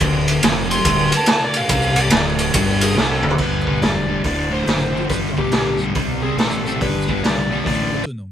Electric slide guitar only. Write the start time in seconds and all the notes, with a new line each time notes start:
0.72 C6
1.17 A5
1.44 D5
1.57 F5
2.01 D5
2.83 G#4
3.00 A4
3.41 B4
3.82 D5
4.26 D5
4.53 C5
5.10 B4
5.39 G4
6.23 G#4
6.39 A4
6.65 A4
6.81 B4
7.23 D5
7.66 D5